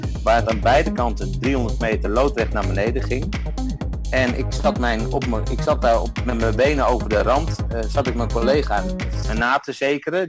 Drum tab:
CC |x---------------|----------------|----------------|----------------|
HH |xxoxxxoxxxoxxxox|xxoxxxoxxxoxxxox|xxoxxxoxxxoxxxox|xxoxxxoxxxoxxxox|
CP |----x-------x---|----x-x-----x---|----x-------x---|----x-x-----x---|
BD |oo--o---o---o---|o---o---o--oo---|oo--o---o---o---|o---o---o--oo---|

CC |----------------|
HH |xxoxxxoxxxoxxxox|
CP |----x-------x---|
BD |oo--o---o---o---|